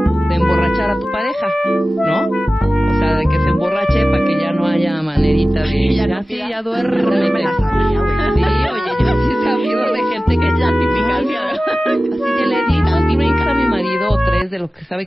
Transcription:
0.04 D2 G3 C4 E4 F4 G#4 A4
0.14 A4
0.39 B4
0.69 A1
1.03 C5
1.34 D5
1.64 G3 C4 E4 F4 A4
1.98 E5
2.30 B4
2.47 G#1 A4
2.60 G1 G3 A#3 D4 F4 A#4
3.25 D2 C5
3.58 D5
3.88 C2 G3 C4 D4 E4 A#4
4.19 G3 C4 D4 E4 C5
5.15 F1 G3 C4 E4 F4 A4
5.80 C2
6.74 G3 C4 E4 F4 B4
7.05 C#5
7.10 D5
7.41 B4
7.58 G1 A4
7.70 F#1 A3 C#4 E4 F#4 G#4
7.93 G#4
8.35 C#2 A4
8.69 F#4
8.88 B4
8.98 B1 A3 C#4 D#4 F#4 G#4
9.30 A3 C#4 D4 F#4 A4
9.39 D#4
9.65 D#5
9.96 B4
10.15 A4
10.26 E2 B3 D#4 E4 F#4 G#4 A#4
10.60 B4
10.91 B1
11.23 C#5
11.56 D#5
11.85 B3 D#4 E4 F#4 A4
11.95 A#4
12.20 C#5
12.52 A#4
12.69 E2 G#4
12.81 D#2 A#3 C#4 D#4 F4 G4 A4
13.15 A#4
13.46 A#1
13.79 C5
14.10 A1 C#5

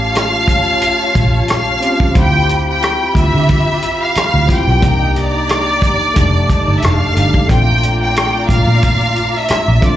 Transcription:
Already playing: A1 A3 C#4 F4 G4 C#5 F5 A5
0.15 cross-stick, closed hi-hat
0.48 kick, closed hi-hat
0.82 closed hi-hat
1.15 A#1, kick, closed hi-hat
1.48 F5, cross-stick, closed hi-hat
1.80 C4 C#4 F4 G4, closed hi-hat
2.00 kick
2.14 D2 C4 E4 F4 G4 B5, kick, closed hi-hat
2.19 G5
2.49 closed hi-hat
2.70 G5
2.82 cross-stick, closed hi-hat
3.15 D2 E5, kick, closed hi-hat
3.34 D3
3.49 kick, closed hi-hat
3.82 closed hi-hat
4.03 F5
4.15 muted fingered electric bass stroke, cross-stick, closed hi-hat
4.34 D2
4.47 C4 E4 F4 G4, kick, closed hi-hat
4.52 G5
4.67 B1, cross-stick
4.81 C2 A#3 D4 D#4 G4 A#5, kick, closed hi-hat
5.16 D5, closed hi-hat
5.49 cross-stick, closed hi-hat
5.82 kick, closed hi-hat
6.14 F1 A3 D4 D#4 G4 D5 A5, kick, closed hi-hat
6.50 kick, closed hi-hat
6.68 G1
6.78 E5
6.82 F1 F5, cross-stick, closed hi-hat
7.14 G1 A3 D4 D#4 G4, closed hi-hat
7.34 kick
7.47 A#1 A3 C4 D4 F4 D5 G5 A#5, kick, closed hi-hat
7.83 closed hi-hat
8.02 G5
8.16 cross-stick, closed hi-hat
8.49 A#1 F5, kick, closed hi-hat
8.67 A#2
8.83 kick, closed hi-hat
9.16 closed hi-hat
9.37 E5
9.48 muted fingered electric bass stroke, cross-stick, closed hi-hat
9.68 A#1
9.81 A3 C4 D4 F4 D5, kick, closed hi-hat

